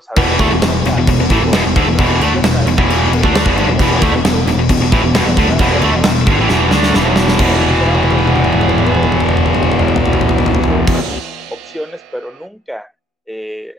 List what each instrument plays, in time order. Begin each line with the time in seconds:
0.16 picked electric bass E1, distorted electric guitar E2 B2 E3, kick, crash
0.39 picked electric bass D2, distorted electric guitar D3 A3, kick, crash
0.50 picked electric bass E1, distorted electric guitar E2 B2
0.62 picked electric bass E1, distorted electric guitar E2 B2, snare, crash
0.84 picked electric bass E1, distorted electric guitar E2 B2, snare, crash
0.94 picked electric bass E1, distorted electric guitar E2 B2
1.07 picked electric bass E1, distorted electric guitar E2 B2, kick, crash
1.19 picked electric bass E1, distorted electric guitar E2 B2
1.30 picked electric bass A1, distorted electric guitar A2 E3, kick, crash
1.40 picked electric bass E1, distorted electric guitar E2 B2
1.53 picked electric bass E1, distorted electric guitar E2 B2, snare, crash
1.64 picked electric bass E1, distorted electric guitar E2 B2
1.76 picked electric bass D2, distorted electric guitar D3 A3, kick, crash
1.86 picked electric bass E1, distorted electric guitar E2 B2
1.98 picked electric bass E1, distorted electric guitar E2 B2 E3, kick, crash
2.20 picked electric bass D2, distorted electric guitar D3 A3, crash
2.32 picked electric bass E1, distorted electric guitar E2 B2
2.42 picked electric bass E1, distorted electric guitar E2 B2, snare, crash
2.65 picked electric bass E1, distorted electric guitar E2 B2, crash
2.78 picked electric bass E1, distorted electric guitar E2 B2 E3, kick
2.90 crash
3.09 picked electric bass E1, distorted electric guitar E2, crash
3.14 distorted electric guitar B2
3.23 picked electric bass D2, distorted electric guitar D3 A3 D4, kick
3.35 snare, crash
3.46 picked electric bass E1, distorted electric guitar E2 B2, kick
3.55 picked electric bass G1, distorted electric guitar G2, crash
3.60 distorted electric guitar D3
3.67 picked electric bass E1, distorted electric guitar E2
3.71 distorted electric guitar B2
3.79 picked electric bass E1, distorted electric guitar E2 B2 E3, kick, crash
4.02 picked electric bass D2, distorted electric guitar D3 A3, kick, crash
4.12 picked electric bass E1, distorted electric guitar E2 B2
4.23 picked electric bass E1, distorted electric guitar E2 B2, snare, crash
4.45 picked electric bass E1, distorted electric guitar E2 B2, snare, crash
4.55 picked electric bass E1, distorted electric guitar E2
4.59 distorted electric guitar B2
4.69 picked electric bass E1, distorted electric guitar E2 B2, kick, crash
4.78 picked electric bass E1, distorted electric guitar E2
4.83 distorted electric guitar B2
4.92 picked electric bass A1, distorted electric guitar A2 E3, kick, crash
5.01 picked electric bass E1, distorted electric guitar E2 B2
5.14 picked electric bass E1, distorted electric guitar E2 B2, snare, crash
5.24 picked electric bass E1, distorted electric guitar E2 B2
5.37 picked electric bass D2, distorted electric guitar D3 A3, kick, crash
5.47 picked electric bass E1, distorted electric guitar E2 B2
5.59 picked electric bass E1, distorted electric guitar E2 B2 E3, kick, crash
5.81 picked electric bass D2, distorted electric guitar D3 A3, crash
5.92 picked electric bass E1, distorted electric guitar E2
5.96 distorted electric guitar B2
6.04 picked electric bass E1, snare, crash
6.08 distorted electric guitar E2 B2
6.27 picked electric bass G1, distorted electric guitar G2 D3, kick, crash
6.38 picked electric bass A1, distorted electric guitar A2 E3
6.49 picked electric bass E1, distorted electric guitar E2 B2 E3, snare
6.71 picked electric bass D2, distorted electric guitar D3 A3 D4, snare
6.83 snare
6.93 picked electric bass E1, distorted electric guitar E2 B2 E3, snare
7.16 snare
7.28 snare
7.39 picked electric bass E1, distorted electric guitar E2 B2, kick, crash
7.43 distorted electric guitar E3
7.61 high tom
7.70 high tom
7.77 high tom
7.86 high tom
7.95 high tom
8.03 high tom
8.11 high tom
8.19 high tom
8.27 high tom
8.36 high tom
8.44 mid tom
8.53 mid tom
8.61 mid tom
8.69 mid tom
8.78 mid tom
8.87 mid tom
8.95 mid tom
9.03 mid tom
9.12 mid tom
9.20 mid tom
9.29 mid tom
9.37 mid tom
9.46 mid tom
9.54 mid tom
9.63 mid tom
9.72 mid tom
9.79 mid tom
9.88 mid tom
9.96 floor tom
10.05 floor tom
10.13 floor tom
10.21 floor tom
10.29 floor tom
10.38 floor tom
10.46 floor tom
10.55 floor tom
10.64 floor tom
10.87 kick, crash